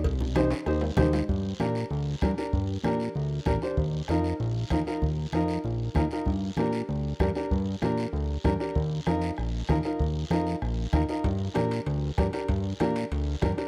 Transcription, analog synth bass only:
\new Staff \with { instrumentName = "Analog synth bass" } { \clef bass \time 4/4 \key g \minor \tempo 4 = 193 c,2 ees,4 ees,4 | g,4 bes,4 d,4 g,8 r8 | g,4 bes,4 d,4 bes,,8 r8 | ees,4 f,4 bes,,4 ees,8 r8 |
ees,4 f,4 bes,,4 ees,8 r8 | g,4 bes,4 d,4 g,8 r8 | g,4 bes,4 d,4 g,8 r8 | ees,4 f,4 bes,,4 ees,8 r8 |
ees,4 f,4 bes,,4 ees,8 r8 | g,4 bes,4 d,4 g,8 r8 | g,4 bes,4 d,4 g,8 r8 | }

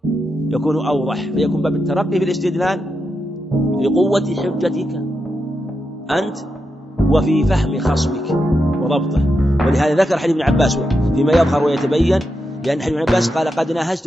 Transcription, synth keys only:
\new Staff \with { instrumentName = "Synth keys" } { \time 4/4 \key bes \minor \tempo 4 = 69 <ees aes bes des' ges'>4. <ees ges aes des' f'>2~ <ees ges aes des' f'>8 | <des aes bes c' ees'>1 | <ees aes bes des' ges'>4. <ees ges aes des' f'>2~ <ees ges aes des' f'>8 | <des aes bes c' ees'>1 | }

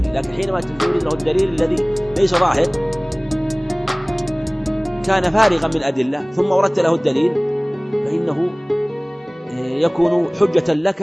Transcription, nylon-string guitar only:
\new Staff \with { instrumentName = "Nylon-string guitar" } { \time 4/4 \key fis \major \tempo 4 = 156 dis'8 eis'4 fis'8 gis'8 fis'8 eis'4 | dis'8 gis'4 fis'8 r8 gis'8 ais'4 | dis'8 dis'4 eis'8 fis'8 eis'8 dis'4 | dis'8 eis'4 dis'8 r8 cis'4. |
fis'8 gis'4 ais'8 b'8 ais'8 gis'4 | fis'8 gis'4 fis'8 r8 gis'8 ais'4 | b'8 b'4 cis''8 dis''8 cis''8 b'4 | }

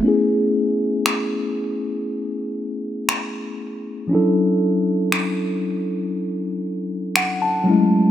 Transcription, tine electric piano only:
\new Staff \with { instrumentName = "Tine electric piano" } { \time 4/4 \key a \major \tempo 4 = 59 << { r1 | r2. fis''16 a''8. | } \\ { <a b cis' e' gis'>1 | <f fis cis' d' e' a'>2.~ <f fis cis' d' e' a'>8 <fis gis a cis' e'>8 | } >> }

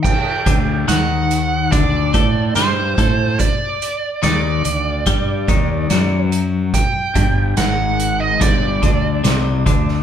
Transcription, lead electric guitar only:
\new Staff \with { instrumentName = "Lead electric guitar" } { \time 4/4 \tempo 4 = 72 g''4 fis''4 d''4 c''4 | d''4 d''2~ d''8 r8 | g''4 fis''8. ees''16 d''2 | }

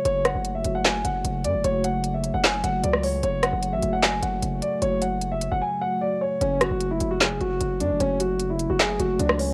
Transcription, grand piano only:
\new Staff \with { instrumentName = "Grand piano" } { \time 4/4 \key fis \minor \tempo 4 = 151 cis''8 fis''8. e''8 fis''16 gis''8 fis''4 d''8 | cis''8 fis''8. e''8 fis''16 gis''8 fis''8 d''8 cis''8 | cis''8 fis''8. e''8 fis''16 gis''8 fis''4 d''8 | cis''8 fis''8. e''8 fis''16 gis''8 fis''8 d''8 cis''8 |
cis'8 fis'8. e'8 fis'16 gis'8 fis'4 d'8 | cis'8 fis'8. e'8 fis'16 gis'8 fis'8 d'8 cis'8 | }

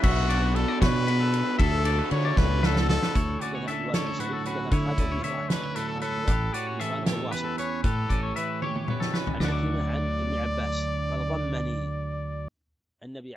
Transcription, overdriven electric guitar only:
\new Staff \with { instrumentName = "Overdriven electric guitar" } { \time 6/8 \key d \major \tempo 4. = 77 <b, fis b d'>8 <fis b d'>8 <b, fis b d'>8 <b, fis b d'>8 <b, fis b d'>4 | <d fis a d'>8 <fis a d'>8 <d fis a d'>8 <d fis a d'>8 <d fis a d'>4 | r2. | r2. |
r2. | r2. | r2. | r2. | }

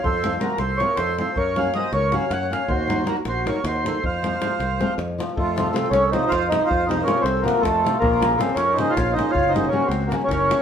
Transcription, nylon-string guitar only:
\new Staff \with { instrumentName = "Nylon-string guitar" } { \time 7/8 \tempo 4 = 158 r8 <f a c' f'>8 <f a c' f'>8 r8 <f a c' f'>8 r8 <f a c' f'>8 | r8 <ges bes des' ges'>8 <ges bes des' ges'>8 r8 <ges bes des' ges'>8 r8 <ges bes des' ges'>8 | r8 <ges bes ees' ges'>8 <ges bes ees' ges'>8 r8 <ges bes ees' ges'>8 r8 <ges bes ees' ges'>8 | r8 <f a c' f'>8 <f a c' f'>8 r8 <f a c' f'>8 r8 <f a c' f'>8 |
r8 <c f a c' f'>8 <c f a c' f'>8 r8 <c f a c' f'>8 r8 <c f a c' f'>8 | r8 <c f a c' f'>8 <c f a c' f'>8 r8 <c f a c' f'>8 r8 <c f a c' f'>8 | r8 <des f bes des' f'>8 <des f bes des' f'>8 r8 <des f bes des' f'>8 r8 <des f bes des' f'>8 | r8 <des ges bes des' ges'>8 <des ges bes des' ges'>8 r8 <des ges bes des' ges'>8 r8 <des ges bes des' ges'>8 | }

